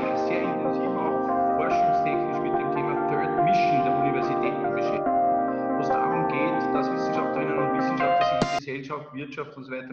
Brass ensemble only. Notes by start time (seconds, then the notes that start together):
Already playing: C3 A#3 D#4 G4
1.71 D3 F4
5.06 C3 A#3 D#4 G4
8.42 D3 A#3 F4 G4